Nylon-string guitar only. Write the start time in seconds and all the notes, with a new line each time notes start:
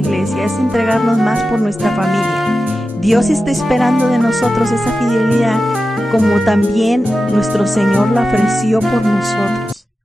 0.03 G2 F3 A#3 C4
0.26 F3 A#3 C4
0.92 D3 F3 A#3 C4
1.36 A#3 C#4 F#4
1.79 D3 A3 C4 F4
2.46 A3 C4 F4
2.66 A2
3.11 G#3 D#4 F#4
3.55 D#3 G3 D4 F4
3.77 G3 D4 F4
4.42 A#2 G3 D4 F4
4.87 B3 E4 G#4
5.30 C3 A#3 D#4 G4
5.96 A#3 D#4 G4
6.17 G2
6.61 A#3 E4 G#4
7.04 C3 A3 D#4 F#4
7.27 A3 D#4 F#4
7.93 C3 A3 D#4 F#4
8.37 A3 D#4 F#4
8.80 C3 A3 D#4 F#4
9.47 A3 D#4
9.69 C3